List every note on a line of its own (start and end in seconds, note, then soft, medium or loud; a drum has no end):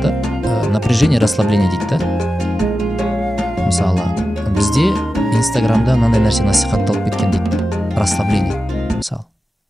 0.00 0.38 C2 loud
0.00 0.43 C3 medium
0.00 0.44 F3 medium
0.00 0.42 A#3 medium
0.00 0.40 A#3 medium
0.00 0.23 C4 medium
0.00 0.43 C4 medium
0.00 0.42 F4 medium
0.05 0.42 F5 medium
0.05 high conga soft
0.23 0.43 F4 medium
0.23 cowbell medium
0.23 high conga loud
0.23 low timbale medium
0.23 low agogo loud
0.23 maracas medium
0.42 0.99 G2 loud
0.42 0.62 F3 medium
0.42 0.62 A#3 medium
0.42 0.62 C4 medium
0.42 0.62 F4 medium
0.42 0.82 C5 medium
0.42 0.93 A#5 medium
0.42 maracas soft
0.62 muted steel-string acoustic guitar stroke medium
0.62 cowbell loud
0.62 high bongo medium
0.62 high conga soft
0.62 low agogo medium
0.62 maracas medium
0.82 1.01 F3 medium
0.82 1.02 A#3 medium
0.82 1.02 C4 medium
0.82 1.01 F4 medium
0.82 1.21 G4 medium
0.82 high bongo medium
0.82 high conga soft
0.82 low agogo medium
0.82 maracas medium
1.02 1.95 F2 loud
1.02 1.41 F3 medium
1.02 1.41 A#3 medium
1.02 1.42 C4 medium
1.02 1.42 F4 medium
1.02 cowbell medium
1.02 low bongo loud
1.02 high conga medium
1.02 low timbale medium
1.02 maracas medium
1.22 1.60 C5 medium
1.22 cowbell medium
1.22 low bongo loud
1.22 high conga soft
1.22 maracas soft
1.41 2.00 C3 medium
1.41 2.00 D#3 medium
1.41 2.00 G#3 medium
1.41 1.99 C4 medium
1.41 1.97 D#4 medium
1.41 1.99 F4 medium
1.41 1.97 A#5 medium
1.41 cowbell loud
1.41 high conga soft
1.41 low agogo loud
1.41 maracas medium
1.61 1.99 F4 medium
1.61 high conga soft
1.80 cowbell medium
1.80 high conga loud
1.80 low timbale medium
1.80 low agogo loud
1.80 maracas medium
2.00 2.55 F2 loud
2.00 2.18 D#3 medium
2.00 2.18 G#3 medium
2.00 2.18 C4 medium
2.00 2.18 F4 medium
2.00 2.39 C5 medium
2.00 2.56 G#5 loud
2.00 cowbell medium
2.00 high conga loud
2.00 low agogo medium
2.00 maracas soft
2.19 muted steel-string acoustic guitar stroke medium
2.19 cowbell loud
2.19 high conga soft
2.19 maracas medium
2.39 2.58 D#3 medium
2.39 2.59 G#3 medium
2.39 2.59 C4 medium
2.39 2.58 F4 medium
2.39 2.78 F4 medium
2.39 high conga soft
2.39 low agogo medium
2.39 maracas medium
2.59 3.52 A#1 loud
2.59 2.98 D#3 soft
2.59 2.98 G#3 medium
2.59 2.99 C4 medium
2.59 2.79 D#5 medium
2.59 cowbell medium
2.59 high conga medium
2.59 low timbale medium
2.59 low agogo loud
2.59 maracas medium
2.79 4.33 G#3 medium
2.79 2.99 F4 medium
2.79 4.33 F5 loud
2.79 high conga soft
2.79 maracas soft
2.98 3.57 F3 medium
2.98 3.59 G#3 medium
2.98 3.37 C#4 medium
2.98 3.58 C#4 medium
2.98 3.56 F4 medium
2.98 cowbell loud
2.98 high conga soft
2.98 low agogo medium
2.98 maracas medium
3.19 high conga soft
3.38 3.57 F4 medium
3.38 cowbell medium
3.38 high conga loud
3.38 low timbale medium
3.38 low agogo loud
3.38 maracas medium
3.57 4.13 F2 loud
3.57 3.77 G#3 medium
3.57 3.77 C#4 medium
3.57 3.77 F4 medium
3.57 3.96 C#5 medium
3.57 maracas soft
3.77 muted steel-string acoustic guitar stroke medium
3.77 cowbell loud
3.77 high conga soft
3.77 low agogo medium
3.77 maracas medium
3.96 4.16 G#3 medium
3.96 4.17 C#4 medium
3.96 4.16 F4 medium
3.96 4.35 G#4 medium
3.96 high conga soft
3.96 low agogo loud
3.96 maracas medium
4.16 5.10 D#2 loud
4.16 4.56 F3 medium
4.16 4.55 G#3 soft
4.16 4.56 C#4 medium
4.16 4.57 F4 medium
4.16 cowbell medium
4.16 high conga medium
4.16 low timbale medium
4.16 maracas medium
4.36 4.75 C#5 medium
4.36 cowbell medium
4.36 high conga soft
4.36 maracas soft
4.55 5.14 D#3 medium
4.55 5.15 G#3 medium
4.55 5.15 C#4 medium
4.55 5.14 D#4 medium
4.55 5.13 G#4 medium
4.55 5.11 C6 loud
4.55 cowbell loud
4.55 high conga soft
4.55 low agogo loud
4.55 maracas medium
4.76 5.14 A#4 medium
4.76 high conga soft
4.76 maracas medium
4.95 cowbell medium
4.95 high conga loud
4.95 low timbale medium
4.95 low agogo loud
4.95 maracas medium
5.14 5.71 A#1 loud
5.14 5.32 G#3 medium
5.14 5.33 C#4 medium
5.14 5.32 D#4 medium
5.14 5.33 G#4 medium
5.14 5.54 C#5 medium
5.14 5.57 A#5 loud
5.14 cowbell medium
5.14 high conga loud
5.14 low agogo medium
5.14 maracas soft
5.33 muted steel-string acoustic guitar stroke medium
5.33 cowbell loud
5.33 high conga soft
5.33 maracas medium
5.54 5.72 G#3 medium
5.54 5.73 C#4 medium
5.54 5.73 D#4 medium
5.54 5.74 G#4 medium
5.54 5.93 A#4 medium
5.54 5.95 G#5 loud
5.54 high conga soft
5.54 low agogo medium
5.54 maracas medium
5.73 6.67 C2 loud
5.73 6.13 G#3 soft
5.73 6.13 C#4 soft
5.73 6.13 D#4 medium
5.73 6.14 G#4 medium
5.73 cowbell medium
5.73 high conga medium
5.73 low timbale medium
5.73 low agogo loud
5.73 maracas medium
5.94 6.31 F4 medium
5.94 6.13 F4 medium
5.94 6.32 A#5 loud
5.94 high conga soft
5.94 maracas soft
6.13 6.72 C3 medium
6.13 6.72 F3 medium
6.13 6.73 A#3 medium
6.13 6.52 C4 loud
6.13 6.73 C4 medium
6.13 6.72 F4 medium
6.13 cowbell loud
6.13 high conga soft
6.13 low agogo medium
6.13 maracas medium
6.33 6.70 A#3 medium
6.33 6.76 G5 loud
6.33 high conga soft
6.33 maracas medium
6.53 6.73 F4 medium
6.53 cowbell medium
6.53 high conga medium
6.53 high timbale medium
6.53 low agogo loud
6.53 maracas medium
6.73 7.28 G2 loud
6.73 6.91 F3 medium
6.73 6.92 A#3 medium
6.73 6.92 C4 medium
6.73 6.92 F4 medium
6.73 7.11 C5 medium
6.73 7.53 F5 medium
6.73 maracas soft
6.80 high timbale medium
6.92 muted steel-string acoustic guitar stroke medium
6.92 cowbell loud
6.92 high conga soft
6.92 high timbale loud
6.92 low agogo medium
6.92 maracas medium
7.12 7.31 F3 medium
7.12 7.32 A#3 medium
7.12 7.32 C4 medium
7.12 7.31 F4 medium
7.12 7.50 G4 medium
7.12 high bongo medium
7.12 high conga soft
7.12 low agogo loud
7.12 maracas medium
7.20 low timbale loud
7.32 8.25 F2 loud
7.32 7.71 F3 soft
7.32 7.71 A#3 medium
7.32 7.72 C4 soft
7.32 7.72 F4 medium
7.32 cowbell medium
7.32 high bongo medium
7.32 high conga medium
7.32 low timbale medium
7.32 maracas medium
7.46 low timbale medium
7.51 7.71 C5 medium
7.51 cowbell medium
7.51 low bongo medium
7.51 high conga soft
7.51 maracas soft
7.59 low timbale loud
7.71 8.30 C3 medium
7.71 8.30 D#3 medium
7.71 8.31 G#3 medium
7.71 8.29 C4 medium
7.71 8.30 F4 medium
7.71 7.91 D#5 medium
7.71 cowbell loud
7.71 high conga soft
7.71 low agogo loud
7.71 maracas medium
7.91 8.29 F4 medium
7.91 8.56 G5 loud
7.91 high conga soft
8.11 cowbell medium
8.11 high conga medium
8.11 low timbale medium
8.11 low agogo loud
8.11 maracas medium
8.30 8.86 C2 loud
8.30 8.50 D#3 medium
8.30 8.50 G#3 medium
8.30 8.50 C4 medium
8.30 8.68 D#4 medium
8.30 8.49 F4 medium
8.30 cowbell medium
8.30 high conga medium
8.30 low agogo medium
8.30 maracas soft
8.50 muted steel-string acoustic guitar stroke medium
8.50 cowbell loud
8.50 high conga soft
8.50 maracas medium
8.54 8.71 F5 medium
8.69 8.88 D#3 medium
8.69 8.89 G#3 medium
8.69 8.89 C4 medium
8.69 9.02 F4 medium
8.69 8.89 F4 medium
8.69 8.89 D#5 medium
8.69 high conga soft
8.69 low agogo medium
8.89 9.02 A#1 loud
8.89 9.02 D#3 soft
8.89 9.02 G#3 medium
8.89 9.02 C4 medium
8.89 9.02 F4 medium
8.89 cowbell medium
8.89 high conga medium
8.89 low timbale medium
8.89 low agogo loud
8.89 maracas medium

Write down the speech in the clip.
да ә, напряжение расслабление дейді да. Мысалы бізде инстаграмда мынандай нәрсе насихатталып кеткен дейді расслабление мысалы.